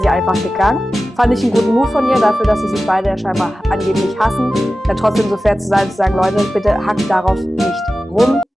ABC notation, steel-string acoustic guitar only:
X:1
M:2/4
L:1/8
Q:1/4=99
K:Fmix
V:1 name="Steel-string acoustic guitar"
z [A,CF] z [A,CF] | z [B,DG] z [B,DG] | z [A,DF] z [A,DF] | z [B,DG] z [B,DG] |
z [B,CF] z [A,CF] | z [A,CF] z [A,CF] | z [B,EF] z [B,EF] |]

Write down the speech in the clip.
sie einfach gegangen. Fand ich einen guten Move von ihr, dafür, dass sie sich beide scheinbar angeblich hassen. Da trotzdem so fair zu sein und zu sagen, Leute, bitte hackt darauf nicht rum.